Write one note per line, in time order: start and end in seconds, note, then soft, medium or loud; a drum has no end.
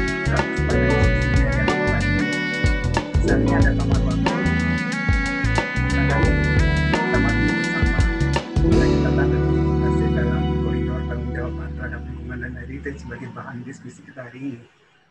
0.00 0.64 D3 medium
0.00 0.65 F#3 medium
0.00 0.66 A3 medium
0.00 0.25 C#4 medium
0.00 0.67 C#4 medium
0.00 0.68 C#4 medium
0.00 0.68 E4 medium
0.00 0.67 F#4 medium
0.00 0.68 E5 medium
0.08 muted fretless electric bass stroke soft
0.08 closed hi-hat medium
0.25 0.38 C#2 medium
0.25 0.68 B3 medium
0.25 closed hi-hat medium
0.37 cross-stick medium
0.37 closed hi-hat medium
0.37 muted conga soft
0.37 high conga soft
0.56 0.70 D2 medium
0.56 closed hi-hat soft
0.56 high conga medium
0.66 3.22 D3 medium
0.66 3.24 F#3 medium
0.66 3.25 D4 medium
0.66 3.26 A5 medium
0.66 closed hi-hat medium
0.66 high conga medium
0.66 low conga medium
0.71 1.64 B1 medium
0.71 3.25 A3 medium
0.71 1.42 B3 medium
0.71 3.26 B3 medium
0.71 8.68 B4 medium
0.75 3.27 C#5 medium
0.89 1.03 F#4 soft
0.89 1.02 A4 medium
0.89 1.02 D5 medium
0.89 closed hi-hat medium
1.01 kick loud
1.01 closed hi-hat medium
1.01 muted conga soft
1.22 closed hi-hat soft
1.34 kick medium
1.34 closed hi-hat medium
1.47 1.57 C#4 medium
1.52 2.00 D4 medium
1.52 closed hi-hat soft
1.52 high conga medium
1.66 1.88 F#4 medium
1.66 1.89 A4 medium
1.66 1.89 D5 medium
1.66 cross-stick loud
1.66 closed hi-hat medium
1.66 muted conga soft
1.86 2.15 F#1 medium
1.86 closed hi-hat soft
1.86 high conga soft
2.00 2.22 D4 medium
2.00 closed hi-hat medium
2.00 low conga medium
2.17 2.84 F#4 loud
2.17 closed hi-hat soft
2.17 high conga soft
2.31 closed hi-hat medium
2.31 muted conga soft
2.50 closed hi-hat soft
2.50 muted conga soft
2.64 muted fretless electric bass stroke soft
2.64 kick loud
2.64 closed hi-hat medium
2.83 2.96 E1 medium
2.83 closed hi-hat soft
2.94 cross-stick medium
2.94 closed hi-hat medium
2.94 muted conga soft
2.94 high conga soft
3.13 3.28 F#1 medium
3.13 kick medium
3.13 closed hi-hat soft
3.13 muted conga soft
3.13 high conga medium
3.24 5.84 E3 medium
3.24 5.85 G3 medium
3.24 6.20 C#4 medium
3.24 6.20 G5 medium
3.24 high conga medium
3.24 low conga medium
3.28 4.22 A1 medium
3.28 5.86 A3 medium
3.28 5.87 B3 medium
3.28 closed hi-hat medium
3.32 5.88 C#4 medium
3.47 3.61 C#4 medium
3.47 3.60 G4 medium
3.47 3.60 B4 medium
3.47 closed hi-hat medium
3.60 kick loud
3.60 closed hi-hat medium
3.78 closed hi-hat soft
3.78 muted conga soft
3.92 kick medium
3.92 closed hi-hat medium
4.10 closed hi-hat soft
4.10 high conga medium
4.25 4.94 B3 medium
4.25 4.46 C#4 medium
4.25 4.47 G4 medium
4.25 4.47 B4 medium
4.25 muted fretless electric bass stroke soft
4.25 cross-stick loud
4.25 closed hi-hat medium
4.25 muted conga soft
4.44 4.74 E2 medium
4.44 closed hi-hat soft
4.44 muted conga soft
4.44 high conga soft
4.59 closed hi-hat medium
4.59 low conga medium
4.76 closed hi-hat soft
4.76 high conga soft
4.90 5.47 C#4 medium
4.90 closed hi-hat medium
4.90 muted conga soft
5.09 kick medium
5.09 muted conga soft
5.13 closed hi-hat soft
5.25 muted fretless electric bass stroke soft
5.25 closed hi-hat medium
5.43 5.56 A1 medium
5.43 5.92 B3 medium
5.43 closed hi-hat soft
5.55 cross-stick medium
5.55 closed hi-hat medium
5.55 muted conga soft
5.55 high conga soft
5.75 5.89 B1 medium
5.75 closed hi-hat soft
5.75 muted conga soft
5.75 high conga medium
5.89 6.21 C#2 medium
5.89 6.13 B3 medium
5.89 closed hi-hat medium
5.89 high conga medium
5.89 low conga medium
6.09 6.24 C#4 medium
6.09 6.61 D4 medium
6.09 6.23 G4 medium
6.09 6.23 B4 medium
6.09 closed hi-hat soft
6.20 8.63 E3 medium
6.20 8.67 F#3 medium
6.20 8.69 F#5 medium
6.20 kick loud
6.24 6.88 D2 medium
6.24 8.68 A3 medium
6.24 8.69 B3 medium
6.24 8.69 E4 medium
6.24 closed hi-hat medium
6.24 muted conga soft
6.28 8.70 D4 medium
6.42 closed hi-hat soft
6.42 muted conga soft
6.57 6.95 E4 loud
6.57 kick loud
6.57 closed hi-hat medium
6.76 closed hi-hat soft
6.76 high conga medium
6.92 8.36 D4 medium
6.92 7.16 E4 medium
6.92 7.16 F#4 medium
6.92 7.17 B4 medium
6.92 muted fretless electric bass stroke soft
6.92 cross-stick loud
6.92 closed hi-hat medium
7.12 7.45 A1 medium
7.12 closed hi-hat soft
7.12 muted conga soft
7.12 high conga soft
7.29 closed hi-hat medium
7.29 low conga medium
7.47 cross-stick soft
7.47 closed hi-hat soft
7.47 high conga medium
7.62 closed hi-hat medium
7.62 muted conga soft
7.82 kick medium
7.82 closed hi-hat soft
7.82 muted conga soft
7.99 muted fretless electric bass stroke soft
7.99 kick loud
7.99 closed hi-hat medium
8.20 8.34 C#2 medium
8.20 closed hi-hat soft
8.34 cross-stick medium
8.34 closed hi-hat medium
8.34 muted conga soft
8.34 high conga soft
8.56 8.72 D2 medium
8.56 kick medium
8.56 closed hi-hat soft
8.56 high conga medium
8.64 13.03 E3 medium
8.68 13.07 F#3 medium
8.68 13.14 E4 medium
8.68 kick medium
8.68 crash medium
8.72 13.11 D2 medium
8.72 13.11 A3 medium
8.72 12.90 E4 medium
8.72 13.16 F#4 medium
8.72 12.90 B4 medium
8.72 13.18 B4 medium
8.72 12.90 F#5 loud
8.72 high conga medium
8.77 13.15 B3 medium
8.81 13.19 D4 medium